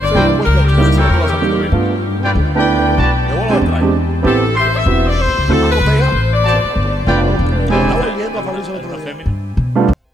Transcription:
0.00 0.13 G1 medium
0.00 0.35 D5 medium
0.15 0.44 C2 medium
0.15 0.33 G3 medium
0.15 0.34 A#3 soft
0.15 0.34 D4 soft
0.15 0.29 E4 medium
0.15 0.34 E4 medium
0.15 0.29 A#4 medium
0.15 0.29 C5 medium
0.15 0.29 G5 medium
0.45 1.07 C#2 medium
0.45 0.64 A#4 medium
0.65 0.97 G4 medium
0.78 0.96 G3 medium
0.78 0.96 A#3 soft
0.78 0.96 D#4 soft
0.78 0.96 E4 medium
0.98 1.39 E4 medium
0.98 1.10 A4 medium
0.98 1.39 A#4 medium
0.98 1.39 C#5 medium
0.98 1.39 G5 medium
1.09 1.69 E2 medium
1.09 1.29 A#4 medium
1.29 1.61 G4 medium
1.42 1.59 G3 soft
1.42 1.60 A#3 soft
1.42 1.60 D#4 soft
1.42 1.60 G4 soft
1.72 2.32 G2 medium
1.72 1.90 A3 soft
1.72 1.90 B3 soft
1.72 1.90 D4 soft
1.72 1.91 F4 medium
2.24 2.32 F4 medium
2.24 2.32 B4 medium
2.24 2.32 D5 medium
2.24 2.32 G5 medium
2.35 2.95 D2 medium
2.55 2.96 A3 soft
2.55 2.96 B3 medium
2.55 2.96 D4 soft
2.55 2.96 E4 medium
2.55 2.97 B4 medium
2.55 2.97 D5 medium
2.55 2.96 G5 medium
2.98 3.58 B1 medium
2.98 3.12 F#4 medium
2.98 3.12 B4 medium
2.98 3.12 D5 medium
2.98 3.12 A5 medium
3.50 3.60 G#3 soft
3.50 3.60 C4 soft
3.50 3.60 D4 soft
3.50 3.57 E4 medium
3.50 3.61 G4 medium
3.50 3.58 C5 medium
3.50 3.57 D5 medium
3.50 3.57 G#5 medium
3.61 4.21 E2 medium
3.81 3.92 G#3 medium
3.81 3.92 C4 medium
3.81 3.92 D4 soft
3.81 3.92 G4 medium
4.23 4.84 A1 medium
4.23 4.41 B3 medium
4.23 4.42 C4 medium
4.23 4.42 E4 medium
4.23 4.42 G4 medium
4.23 4.38 G4 medium
4.23 4.54 A4 medium
4.23 4.38 C5 medium
4.23 4.38 E5 medium
4.23 4.38 A5 medium
4.55 4.69 G4 medium
4.55 4.69 C5 medium
4.55 4.76 C5 medium
4.55 4.69 E5 medium
4.55 4.69 C6 medium
4.77 5.08 E5 medium
4.86 5.25 E1 medium
4.86 5.05 B3 soft
4.86 5.05 C4 soft
4.86 5.05 E4 soft
4.86 5.05 F#4 medium
5.08 5.19 D5 medium
5.21 5.51 C5 medium
5.28 5.37 A1 medium
5.38 5.48 C#2 medium
5.48 5.78 D2 medium
5.48 5.67 A3 medium
5.48 5.68 C4 soft
5.48 5.68 E4 medium
5.48 5.68 F#4 medium
5.48 5.70 A4 medium
5.71 5.99 B4 loud
5.81 6.10 C#2 medium
6.02 6.33 C5 medium
6.12 6.60 A1 medium
6.34 6.92 D5 medium
6.45 6.58 F#4 medium
6.45 6.58 C5 medium
6.45 6.58 D5 medium
6.45 6.58 A5 medium
6.64 muted upright bass stroke soft
6.76 7.05 G1 medium
7.07 7.36 F1 medium
7.07 7.25 A3 medium
7.07 7.25 B3 soft
7.07 7.25 D4 soft
7.07 7.20 F4 medium
7.07 7.25 F4 medium
7.07 7.21 B4 medium
7.07 7.21 D5 medium
7.07 7.21 G5 medium
7.39 7.98 E1 medium
7.69 7.87 G#3 soft
7.69 7.88 C4 soft
7.69 7.88 D4 soft
7.69 8.01 E4 medium
7.69 7.88 G4 medium
7.69 8.01 C5 medium
7.69 8.01 D5 medium
7.69 8.02 G#5 medium
9.26 9.56 G2 medium
9.57 9.88 B2 medium
9.75 9.87 G3 medium
9.75 9.87 A3 medium
9.75 9.87 B3 medium
9.75 9.87 D4 medium
9.75 9.87 F4 medium
9.88 9.94 B1 medium

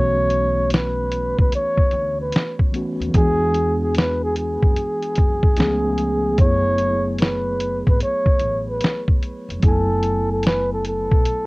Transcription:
0.00 1.34 B1 loud
0.00 2.68 E3 medium
0.00 2.69 A3 medium
0.00 2.70 B3 medium
0.00 2.71 C#4 medium
0.00 2.72 F#4 medium
0.00 0.68 C#5 loud
0.30 closed hi-hat medium
0.70 1.35 B4 medium
0.70 snare loud
0.70 closed hi-hat medium
1.11 closed hi-hat medium
1.38 1.51 C#2 medium
1.38 1.52 B4 medium
1.38 kick medium
1.52 2.16 C#5 medium
1.52 closed hi-hat medium
1.77 kick medium
1.91 2.30 D2 medium
1.91 closed hi-hat medium
2.21 2.56 B4 medium
2.32 snare loud
2.32 closed hi-hat medium
2.59 kick medium
2.72 3.08 E3 soft
2.72 3.14 A3 medium
2.72 3.12 B3 soft
2.72 3.15 C#4 medium
2.72 closed hi-hat medium
2.76 3.15 F#4 medium
3.00 3.13 D#2 medium
3.00 closed hi-hat soft
3.09 5.51 E3 medium
3.09 5.52 G#3 medium
3.14 4.58 E2 loud
3.14 5.53 B3 medium
3.14 5.54 D4 soft
3.14 3.78 G#4 loud
3.14 kick loud
3.14 closed hi-hat medium
3.18 5.55 F#4 medium
3.54 closed hi-hat medium
3.83 3.95 G#4 medium
3.95 4.20 B4 medium
3.95 snare loud
3.95 closed hi-hat medium
4.24 4.36 G#4 medium
4.36 6.35 G#4 medium
4.36 closed hi-hat medium
4.63 4.76 F#2 medium
4.63 kick medium
4.77 closed hi-hat medium
5.03 closed hi-hat soft
5.16 5.55 F#2 medium
5.16 kick medium
5.16 closed hi-hat medium
5.43 kick medium
5.57 6.35 C#2 loud
5.57 6.38 F3 medium
5.57 6.36 A3 medium
5.57 6.38 B3 medium
5.57 6.40 C#4 medium
5.57 snare loud
5.57 closed hi-hat medium
5.62 6.41 G#4 medium
5.98 closed hi-hat medium
6.35 9.57 F#3 medium
6.35 9.58 A3 soft
6.35 kick loud
6.35 closed hi-hat medium
6.39 7.82 F#1 loud
6.39 9.59 B3 medium
6.39 9.60 E4 medium
6.39 7.16 C#5 loud
6.43 9.61 G#4 medium
6.78 closed hi-hat medium
7.18 7.83 B4 medium
7.18 snare loud
7.18 closed hi-hat medium
7.60 closed hi-hat medium
7.87 8.00 G#1 medium
7.87 8.00 B4 medium
7.87 kick medium
8.01 8.64 C#5 medium
8.01 closed hi-hat medium
8.26 kick medium
8.40 8.78 A1 medium
8.40 closed hi-hat medium
8.70 9.05 B4 medium
8.81 snare loud
8.81 closed hi-hat medium
9.08 kick loud
9.23 closed hi-hat medium
9.49 9.62 F1 medium
9.49 closed hi-hat soft
9.60 11.07 F#1 loud
9.60 11.46 F#3 medium
9.60 11.46 A3 medium
9.60 kick loud
9.60 closed hi-hat medium
9.64 11.46 B3 medium
9.64 11.46 E4 medium
9.64 10.27 A4 loud
9.68 11.46 G#5 medium
10.03 closed hi-hat medium
10.32 10.48 A4 medium
10.43 10.69 B4 medium
10.43 snare loud
10.43 closed hi-hat medium
10.73 10.85 A4 medium
10.85 11.46 A4 medium
10.85 closed hi-hat medium
11.11 11.24 B1 medium
11.11 kick medium
11.25 closed hi-hat medium

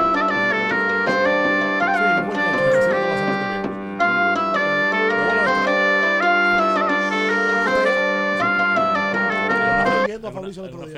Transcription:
0.00 4.01 G2 medium
0.00 0.14 E4 medium
0.00 0.15 E5 medium
0.14 0.27 D4 medium
0.14 0.23 D5 medium
0.14 frame drum soft
0.21 0.32 E5 medium
0.28 0.52 D4 medium
0.28 0.54 D5 medium
0.34 frame drum medium
0.50 0.68 A3 medium
0.50 0.73 A4 medium
0.69 0.88 A#3 medium
0.69 1.06 A#4 medium
0.69 frame drum medium
0.89 1.08 A#3 medium
0.89 frame drum soft
1.06 1.24 C4 medium
1.06 1.27 C5 medium
1.06 frame drum loud
1.25 1.61 D4 medium
1.25 1.80 D5 medium
1.25 frame drum soft
1.44 frame drum medium
1.61 1.80 E4 medium
1.80 1.92 F4 medium
1.80 1.89 F5 medium
1.80 frame drum medium
1.88 1.99 G5 medium
1.94 2.15 F4 medium
1.94 2.19 F5 loud
1.98 frame drum soft
2.17 frame drum medium
2.35 2.53 D4 medium
2.35 2.76 D5 medium
2.35 frame drum soft
2.53 2.73 C4 medium
2.53 frame drum medium
2.71 2.90 A#3 medium
2.71 2.94 A#4 medium
2.91 3.60 G3 medium
2.91 3.65 G4 medium
2.91 frame drum medium
3.27 frame drum medium
3.64 frame drum medium
4.00 8.40 G2 medium
4.00 4.35 F4 medium
4.00 4.34 F5 loud
4.35 4.54 E4 medium
4.35 4.58 E5 loud
4.54 4.93 D4 medium
4.54 4.92 D5 loud
4.92 5.10 A3 medium
4.92 5.13 A4 medium
5.10 5.28 A#3 medium
5.10 5.48 A#4 medium
5.29 5.48 A#3 medium
5.46 5.66 C4 medium
5.46 5.65 C5 loud
5.67 6.02 D4 medium
5.67 6.22 D5 loud
6.03 6.21 E4 medium
6.21 6.58 F4 medium
6.21 6.61 F5 loud
6.58 6.75 E4 medium
6.58 6.78 E5 loud
6.76 6.88 D4 medium
6.76 6.83 D5 medium
6.82 6.91 E5 medium
6.89 7.11 D4 medium
6.89 7.10 D5 medium
7.11 7.30 A3 medium
7.11 7.31 A4 medium
7.30 7.47 A#3 medium
7.30 7.68 A#4 medium
7.49 7.68 A#3 medium
7.67 7.86 C4 medium
7.67 7.85 C5 medium
7.85 8.37 D4 medium
7.85 8.44 D5 loud
8.40 10.06 G2 medium
8.40 8.58 F4 medium
8.40 8.79 F5 loud
8.40 frame drum medium
8.59 8.76 F4 medium
8.59 frame drum soft
8.76 8.95 E4 medium
8.76 8.97 E5 loud
8.76 frame drum medium
8.95 9.14 D4 medium
8.95 9.13 D5 medium
8.95 frame drum soft
9.13 9.32 A#3 medium
9.13 9.32 A#4 medium
9.13 frame drum medium
9.31 9.50 A3 medium
9.31 9.48 A4 medium
9.49 9.88 A#3 medium
9.49 9.83 A#4 medium
9.49 frame drum medium
9.70 frame drum soft
9.85 10.05 C4 medium
9.85 10.06 C5 medium
9.85 frame drum medium

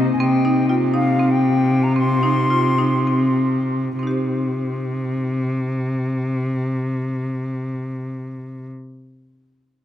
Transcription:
0.00 0.17 C3 medium
0.00 0.19 C3 medium
0.00 0.19 A#3 medium
0.00 0.19 D#4 medium
0.13 0.22 G#5 medium
0.20 3.95 C3 medium
0.20 0.36 C4 medium
0.20 0.68 G5 medium
0.45 0.61 D#4 medium
0.69 0.86 F4 medium
0.69 0.75 G5 medium
0.94 1.10 D#4 medium
0.94 1.33 F5 medium
1.19 1.53 C4 medium
1.31 1.85 G5 medium
1.84 1.96 A#5 medium
1.96 2.14 C4 medium
1.96 3.33 C6 medium
2.23 2.41 D#4 medium
2.50 2.69 F4 medium
2.78 2.97 D#4 medium
3.07 3.47 C4 medium
3.98 8.68 C3 medium
3.98 8.68 C4 soft
4.03 8.72 D#4 soft
4.07 8.76 G4 soft
4.07 8.80 C5 soft

